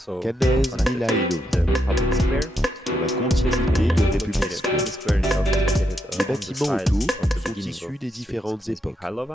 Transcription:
0.42 C4 G4 B4, kick, closed hi-hat
0.56 A1
0.64 closed hi-hat
0.79 A1, closed hi-hat
0.86 cross-stick, closed hi-hat
1.09 C4 G4 B4, cross-stick, closed hi-hat
1.31 closed hi-hat
1.53 E2, kick, closed hi-hat
1.68 C2 C4 G4 B4
1.75 cross-stick, closed hi-hat
1.89 C4 E4 F#4 B4
1.97 D1, cross-stick, closed hi-hat
2.12 cross-stick
2.19 C4 E4 F#4 B4, kick, closed hi-hat
2.34 D1
2.42 closed hi-hat
2.56 D1, closed hi-hat
2.64 cross-stick, closed hi-hat
2.86 C4 E4 F#4 B4, closed hi-hat
3.09 closed hi-hat
3.31 D1, kick, closed hi-hat
3.45 C4 E4 F#4 B4
3.53 cross-stick, closed hi-hat
3.68 D2, kick
3.75 E2, cross-stick, closed hi-hat
3.90 cross-stick
3.97 F#4 G4 D5, kick, closed hi-hat, maracas
4.12 E1, maracas
4.20 closed hi-hat
4.33 E1, closed hi-hat, maracas
4.42 cross-stick, closed hi-hat, maracas
4.56 maracas
4.64 F#4 G4 D5, cross-stick, closed hi-hat
4.79 maracas
4.86 closed hi-hat, maracas
5.01 maracas
5.09 B1, kick, closed hi-hat
5.23 G1 F#4 G4 D5 E5, maracas
5.31 E5, cross-stick, closed hi-hat, maracas
5.45 F#4 G4 D5, maracas
5.53 D5, cross-stick, closed hi-hat
5.68 D5, cross-stick, maracas
5.75 kick, closed hi-hat, maracas
5.90 maracas
5.98 closed hi-hat
6.12 closed hi-hat, maracas
6.20 cross-stick, closed hi-hat, maracas
6.34 maracas
6.42 closed hi-hat
6.57 maracas
6.64 closed hi-hat, maracas
6.79 maracas
6.86 kick, closed hi-hat
7.01 maracas
7.09 cross-stick, closed hi-hat, maracas
7.23 kick, maracas
7.31 cross-stick, closed hi-hat
7.46 cross-stick, maracas

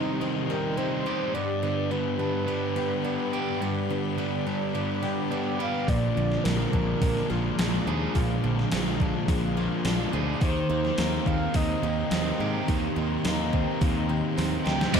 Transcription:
Already playing: C3 D#3 G3 C4 D#4 G4 D#5 C6 D#6
0.21 D#3 C4 D#4
0.49 G3 G4 A#4
0.77 C4 D#4 C5
1.06 C4 D#4 G4
1.34 G2 B3 D5 B5 D6
1.63 D3 G3 B3
1.90 G3 B3 B4
2.18 G3 D4 B4
2.46 G3 B3 D4
2.76 G3 B3 G4
3.04 B3 D4
3.33 B3 D4 G4
3.61 G2 B3
3.90 D3 G3 B3
4.18 G3 B3
4.46 G3 D4
4.74 G3 B3 D4
5.02 G3 B3 G4
5.30 B3 D4
5.59 B3 D4 G4 F5
5.87 A#1 A#2 F3 G#4 D5 F5 A#5, kick, open hi-hat
6.15 A#1 D3 F3
6.32 snare
6.44 A#1 F3 G#3 A#4, snare, open hi-hat
6.73 A#1 F3 D4, kick
6.99 A#1 F3 G#3 D4 A#4, kick, open hi-hat
7.17 snare
7.30 A#1 F3 A#3 F4
7.58 A#1 G#3 D4, snare, open hi-hat
7.86 D#2 F3 D4 G#4
8.15 A#1 A#2 F3, kick, open hi-hat
8.43 A#1 D3 F3
8.59 snare
8.71 A#1 F3 G#3, snare, open hi-hat
9.00 F3 D4, kick
9.28 A#1 F3 G#3 D4, kick, open hi-hat
9.56 F3 A#3 F4
9.85 A#1 G#3 D4, snare, open hi-hat
10.13 D2 F3 D4 G#4
10.41 D#2 D#3 G4 C5 D#5 C6, kick, open hi-hat
10.69 D#2 D#3 A#3
10.85 snare
10.98 D#2 D#3 A#3, snare, open hi-hat
11.26 D#2 D#3 C4 F5, kick
11.54 D#2 D#3 A#3 C4 D#5, kick, open hi-hat
11.83 D#2 D#3 A#3 G4
12.11 D#2 A#3 C4 D#5, snare, open hi-hat
12.39 G#2 D#3 C4 G4
12.68 D#2 D#3, kick, open hi-hat
12.96 D#2 D#3 A#3
13.25 D#2 D#3 A#3, snare, open hi-hat
13.53 D#3 C4, kick
13.81 D#2 D#3 A#3 C4, kick, open hi-hat
14.09 D#3 A#3 G4
14.36 D#2 A#3 C4, snare, open hi-hat
14.64 D2 D#3 C4 G4 G5, snare
14.81 snare
14.92 C2 C3 D#3 G3 C4 G4 D#5 A#5 C6, kick, open hi-hat, crash

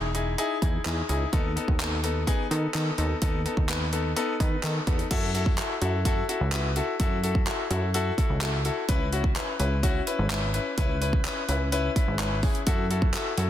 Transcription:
Already playing: E1
0.15 D#4 E4 G#4, closed hi-hat
0.38 D#4 E4 G#4, closed hi-hat
0.62 E2 D#4 E4 G#4, kick, closed hi-hat
0.85 E2 D#4 E4 G#4, clap, closed hi-hat
1.09 C#2 D#4 E4 G#4, closed hi-hat
1.33 D#2 B3 D#4 A4, kick, closed hi-hat
1.56 B3 D#4 A4, closed hi-hat
1.68 D#2, kick
1.80 B3 D#4 A4, clap, closed hi-hat
2.04 B3 D#4 A4, closed hi-hat
2.27 B3 D#4 G#4, kick, closed hi-hat
2.51 D#3 B3 D#4 A4, closed hi-hat
2.74 D#3 B3 D#4 A4, clap, closed hi-hat
2.98 D#2 B3 D#4 A4, closed hi-hat
3.22 D#2 B3 D#4 A4, kick, closed hi-hat
3.45 B3 D#4 A4, closed hi-hat
3.57 D#2, kick
3.69 B3 D#4 B4, clap, closed hi-hat
3.93 B3 D#4 A4, closed hi-hat
4.16 B3 D#4 A4, closed hi-hat
4.40 D#3 B3 D#4 B4, kick, closed hi-hat
4.63 D#3 B3 D#4 A4, clap, closed hi-hat
4.87 E2 B3 D#4 A4, kick, closed hi-hat
4.99 closed hi-hat
5.11 F#2 E4 F#4 A4, kick, closed hi-hat, crash
5.34 E4 F#4 A4, closed hi-hat
5.46 kick
5.58 E4 F#4 A4, clap, closed hi-hat
5.82 F#2 E4 F#4 A4, closed hi-hat
6.05 E4 F#4 A4, kick, closed hi-hat
6.29 E4 F#4 A4, closed hi-hat
6.41 C#2
6.52 E4 F#4 B4, clap, closed hi-hat
6.76 E4 F#4 A4, closed hi-hat
7.00 F#2 E4 F#4 A4, kick, closed hi-hat
7.23 E4 F#4 A4, closed hi-hat
7.35 kick
7.47 E4 F#4 A4, clap, closed hi-hat
7.70 F#2 E4 F#4 A4, closed hi-hat
7.94 E4 F#4 A4, closed hi-hat
8.18 E4 F#4 A4, kick, closed hi-hat
8.30 C#2
8.41 E4 F#4 A4, clap, closed hi-hat
8.65 E4 F#4 A4, closed hi-hat
8.89 C#2 C#4 E4 B4, kick, closed hi-hat
9.12 C#4 E4 F#4, closed hi-hat
9.24 kick
9.36 C#4 E4 B4, clap, closed hi-hat
9.59 C#2 C#4 E4 B4, closed hi-hat
9.83 C#4 E4 F#4, kick, closed hi-hat
10.06 C#4 E4 B4, closed hi-hat
10.19 G#1
10.30 C#4 E4 B4, clap, closed hi-hat
10.54 C#4 E4 B4, closed hi-hat
10.77 C#2 C#4 E4 B4, kick, closed hi-hat
11.01 C#4 E4 B4, closed hi-hat
11.13 kick
11.25 C#4 E4 B4, clap, closed hi-hat
11.48 C#2 C#4 E4 B4, closed hi-hat
11.72 C#4 E4 B4, closed hi-hat
11.96 C#4 E4 B4, kick, closed hi-hat
12.08 G#1
12.19 C#4 E4 B4, clap, closed hi-hat
12.43 C#4 E4 G#4, kick, open hi-hat
12.55 closed hi-hat
12.67 F#2 E4 F#4 A4, kick, closed hi-hat
12.90 E4 F#4 A4, closed hi-hat
13.02 kick
13.14 E4 F#4 A4, clap, closed hi-hat
13.37 F#2 E4 F#4 A4, closed hi-hat

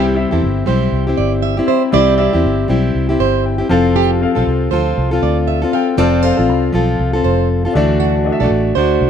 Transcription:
Already playing: C2 C3 G3 C4 E4 G4
0.14 C4 E4 G4 E5
0.31 E2 C4 E4 G4 A4
0.42 G1
0.66 B1 G3 C4 E4 G4 C5
0.92 C2
1.07 C4 E4 G4
1.17 G1 D5
1.42 E5
1.57 C4 E4 G4
1.66 C4 E4 G4 C5 E5
1.92 C2 C3 G3 C4 E4 G4 D5 E5
2.17 C4 E4 G4 D5 E5
2.33 E2 C4 E4 G4
2.44 G1
2.68 B1 G3 C4 E4 G4
2.95 C2
3.09 C4 E4 G4
3.20 G1 C5
3.46 G5
3.58 C4 E4 G4
3.69 F1 F3 C4 F4 A4 F5 A5
3.96 G4
4.21 C4 F4 A4 F5
4.35 B1 C4 F4 A4
4.47 C2
4.71 D2 F3 C4 F4 A4 C5
4.98 C2
5.11 C4 F4 A4
5.22 D2 D5
5.48 E5
5.62 C4 F4 A4
5.73 C4 F4 A4 F5 G5
5.97 F1 F3 C4 F4 A4 D5 F5
6.23 C4 F4 A4 C5 F5
6.37 A1 C4 F4 A4
6.49 C2
6.73 B1 F3 C4 F4 A4
7.00 C2
7.13 C4 F4 A4
7.24 F1 C5
7.65 C4 F4 A4
7.73 D2 D3 E3 A3 D4 F#4 A4 E5
7.77 D5
8.00 F#4
8.24 D4 F#4 A4 D#5
8.32 E5
8.40 B1 A3 D4 F#4 A4 D5
8.51 A1
8.75 D2 A3 D4 F#4 C5 D5
9.01 C2

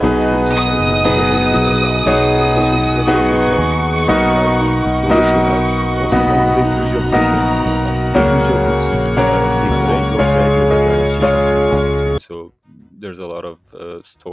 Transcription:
Already playing: G#4 B4 D#5
0.02 B1 B2 F#3 B3 D#4 F#4 G#4 B4 F#5
0.53 B3 D#4 G#4 D#6
0.79 F#1
1.04 B2 F#3 B3 D#4 F#4 G#4 B4
1.56 B1
2.05 B1 F#3 B3 D#4 F#4 G#4 C#5
2.56 B3 D#4 G#4
3.07 B2 F#3 B3 D#4 F#4 G#4 B4 C#6
3.58 D#2 B3 D#4 G#4
4.08 B1 B2 F#3 A#3 B3 D#4 F#4 A#4 D#5
4.59 A#3 D#4 F#4
4.85 B1
5.09 B2 F#3 A#3 B3 D#4 F#4 A#4 D#5 C#6
6.11 B1 F#3 A#3 B3 D#4 F#4 D#5 B5
6.62 A#3 D#4 F#4 A#5
7.12 A#1 F#3 A#3 B3 D#4 F#4 A#4 D#5
7.64 B1 A#3 D#4 F#4
8.14 C#2 C#3 F#3 A#3 C#4 F#4 A#4 C#5 C#6
8.66 A#3 C#4 F#4
8.93 A#1
9.16 C#3 F#3 A#3 C#4 F#4 A#4 C#5
9.69 C#2
10.18 C#2 C#3 G#3 C#4 F4 G#4 C#5 F5
10.70 C#4 F4 G#4 D#5
11.20 C#3 G#3 C#4 F4 G#4 C#5 F5
11.71 C#2 C#4 F4 G#4

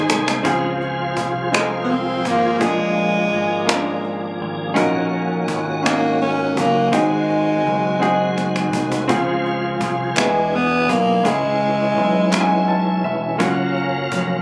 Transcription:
Already playing: G#2 D#3 G#3 D#4 G#4 C5
0.10 C2, cajon slap
0.28 cajon slap
0.43 C#2 F3 C4 C#4 F4 G#4 C5, cajon bass
0.81 cajon slap
1.17 C2, cajon bass
1.52 G#3 C4 F4 A4, cajon slap
1.61 A#4
1.84 B3
1.88 C4, cajon slap
2.25 G#1 A#3, cajon bass
2.59 A#1 A#2 F3 G#3 A#3 D4 F4 G#4, cajon bass
2.97 cajon slap
3.32 G#1, cajon slap
3.67 A#3 C#4 F4 A#4, cajon slap
3.74 D4
4.04 cajon slap
4.40 G#1, cajon slap
4.74 A#1 A#2 D#3 A#3 C#4 D#4 F#4 A#4, cajon bass
5.13 cajon slap
5.48 G#1, cajon bass
5.83 A#3 C#4 D#4 F#4 C#5, cajon slap
6.21 C#4, cajon slap
6.57 F#1 A#3, cajon bass
6.91 G#1 G#2 D#3 G#3 C4 D#4 F#4 G#4, cajon bass
7.30 cajon slap
7.66 F#1, cajon slap
8.00 C4 D#4 F#4 G#4, cajon slap
8.38 cajon slap
8.56 cajon slap
8.73 C2, cajon bass
8.92 cajon bass
9.08 C#2 F3 C4 C#4 F4 G#4 C5, cajon bass
9.46 cajon slap
9.81 C2, cajon bass
10.15 E2 B2 E3 G#3 B3 D4 E4 F#4 G#4, cajon slap, clap
10.25 G#4
10.53 B3, cajon slap
10.89 B1 A#3, cajon bass
11.23 C#2 C#3 E3 G#3 C#4 E4 G#4, cajon bass
11.28 G#3
11.61 cajon slap
11.97 B1, cajon slap
12.31 G#3 C#4 E4 F#4, cajon slap, clap
12.40 G#5
12.68 A5, cajon slap
13.04 E1 E5, cajon slap
13.38 F#1 F#3 A#3 C#4 F4 F#4 A#4 F5, cajon bass
13.76 cajon slap
14.11 F1, cajon bass

